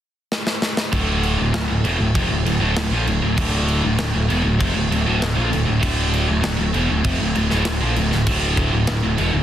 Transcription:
0.32 snare
0.47 snare
0.62 snare
0.77 snare
0.92 picked electric bass D1, distorted electric guitar D2 A2 D3, kick, crash
1.23 crash
1.38 picked electric bass D1, distorted electric guitar D2 A2
1.53 picked electric bass D1, distorted electric guitar D2 A2, snare, crash
1.68 picked electric bass D1, distorted electric guitar D2 A2
1.84 picked electric bass E1, distorted electric guitar E2 B2, crash
1.98 picked electric bass D1, distorted electric guitar D2 A2
2.14 picked electric bass F1, distorted electric guitar F2 C3, kick, crash
2.30 picked electric bass D1, distorted electric guitar D2 A2
2.45 picked electric bass D1, distorted electric guitar D2 A2, crash
2.60 picked electric bass D1, distorted electric guitar D2 A2
2.76 picked electric bass D1, distorted electric guitar D2 A2, snare, crash
2.91 picked electric bass A#1, distorted electric guitar A#2 F3
3.07 picked electric bass D1, distorted electric guitar D2 A2, crash
3.22 picked electric bass D1, distorted electric guitar D2 A2
3.37 picked electric bass D1, distorted electric guitar D2 A2 D3, kick, crash
3.68 crash
3.84 picked electric bass D1, distorted electric guitar D2 A2
3.99 picked electric bass D1, distorted electric guitar D2 A2, snare, crash
4.14 picked electric bass D1, distorted electric guitar D2 A2
4.29 picked electric bass E1, distorted electric guitar E2 B2, crash
4.44 picked electric bass D1, distorted electric guitar D2 A2
4.59 picked electric bass F1, distorted electric guitar F2 C3, kick, crash
4.75 picked electric bass D1, distorted electric guitar D2 A2
4.91 picked electric bass D1, distorted electric guitar D2 A2, crash
5.06 picked electric bass D1, distorted electric guitar D2 A2
5.22 picked electric bass D1, distorted electric guitar D2 A2, snare, crash
5.35 picked electric bass A#1, distorted electric guitar A#2 F3
5.51 picked electric bass D1, distorted electric guitar D2 A2, crash
5.67 picked electric bass D1, distorted electric guitar D2 A2
5.80 picked electric bass D1, distorted electric guitar D2 A2 D3, kick, crash
6.14 crash
6.28 picked electric bass D1, distorted electric guitar D2 A2
6.42 picked electric bass D1, distorted electric guitar D2 A2, snare, crash
6.57 picked electric bass D1, distorted electric guitar D2 A2
6.74 picked electric bass E1, distorted electric guitar E2 B2, crash
6.90 picked electric bass D1, distorted electric guitar D2 A2
7.04 picked electric bass F1, distorted electric guitar F2 C3, kick, crash
7.20 picked electric bass D1, distorted electric guitar D2 A2
7.35 picked electric bass D1, distorted electric guitar D2 A2, crash
7.51 picked electric bass D1, distorted electric guitar D2 A2, snare
7.65 picked electric bass D1, distorted electric guitar D2 A2, snare, crash
7.81 picked electric bass A#1, distorted electric guitar A#2 F3
7.96 picked electric bass D1, distorted electric guitar D2 A2, crash
8.11 picked electric bass D1, distorted electric guitar D2 A2, snare
8.26 picked electric bass D1, distorted electric guitar D2 A2 D3, kick, crash
8.57 kick, crash
8.73 picked electric bass D1, distorted electric guitar D2 A2
8.87 picked electric bass D1, distorted electric guitar D2 A2, snare, crash
9.03 picked electric bass D1, distorted electric guitar D2 A2
9.18 picked electric bass E1, distorted electric guitar E2 B2, crash
9.33 picked electric bass D1, distorted electric guitar D2 A2

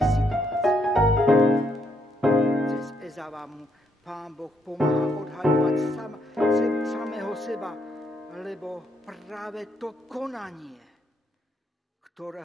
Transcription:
0.00 fretless electric bass G#1, grand piano F#5
0.31 grand piano F5
0.52 grand piano F5
0.64 grand piano F#4 D#5 G#5
0.84 grand piano G#5
0.95 fretless electric bass G#1, grand piano A#4 F#5 A#5
1.17 grand piano G#4 F5
1.27 grand piano C#3 A#3 D#4 G#4 C5
2.23 grand piano C#3 A#3 D#4 G#4 C5
4.80 grand piano D3 C4 D#4 F#4 A4
5.44 grand piano D3 C4 D#4 F#4 A4
6.37 grand piano A#3 D#4 G#4
6.42 grand piano C5

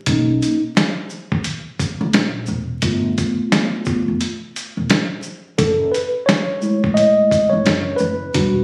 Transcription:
0.06 upright bass B1, tine electric piano A#3 C#4 D#4, kick, closed hi-hat
0.42 closed hi-hat, shaker
0.77 snare, closed hi-hat
1.10 shaker
1.32 upright bass D#2, kick
1.44 closed hi-hat
1.79 kick, closed hi-hat, shaker
2.01 upright bass C#2
2.13 upright bass A#1, snare, closed hi-hat
2.46 upright bass E1, shaker
2.82 upright bass G1, tine electric piano A3 B3 F4, kick, closed hi-hat
3.18 kick, closed hi-hat, shaker
3.52 snare, closed hi-hat
3.85 tine electric piano A3 B3 F4, kick, shaker
4.08 upright bass F1
4.21 closed hi-hat
4.56 closed hi-hat, shaker
4.77 upright bass E1
4.90 snare, closed hi-hat
5.23 shaker
5.58 upright bass F#1, tine electric piano A4, kick, closed hi-hat
5.92 tine electric piano B4, closed hi-hat, shaker
6.26 tine electric piano C#5, snare, closed hi-hat
6.62 tine electric piano G#3 A3 E4, shaker
6.84 upright bass A1, kick
6.94 tine electric piano D#5, closed hi-hat
7.31 kick, closed hi-hat, shaker
7.50 upright bass G#1, tine electric piano C#5
7.65 upright bass F#1, snare, closed hi-hat
7.96 upright bass F#1, tine electric piano B4, shaker
8.34 upright bass E1, tine electric piano G3 D4 F#4, kick, closed hi-hat

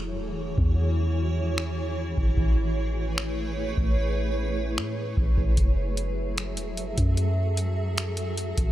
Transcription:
Already playing: 808-style bass E1, ambient pad E3 E4 F#4 G#4 C#5
0.17 808-style bass D#1
0.37 808-style bass E1
0.58 808-style bass E2, kick
1.58 finger snap
2.18 808-style bass G#1, kick
2.37 808-style bass A1, ambient pad A3 B4 C#5, kick
3.18 finger snap
3.78 808-style bass A1, kick
4.77 808-style bass A2, finger snap
5.17 808-style bass A1, kick
5.38 808-style bass A1, kick
5.57 808-style bass F#1, ambient pad F#3 F#4 A4 E5, kick, closed hi-hat
5.97 closed hi-hat
6.38 finger snap, closed hi-hat
6.57 808-style bass E1, closed hi-hat
6.77 808-style bass F#1, closed hi-hat
6.98 808-style bass F#2, kick, closed hi-hat
7.17 closed hi-hat
7.57 closed hi-hat
7.98 finger snap, closed hi-hat
8.17 closed hi-hat
8.37 closed hi-hat
8.58 808-style bass A1, kick, closed hi-hat

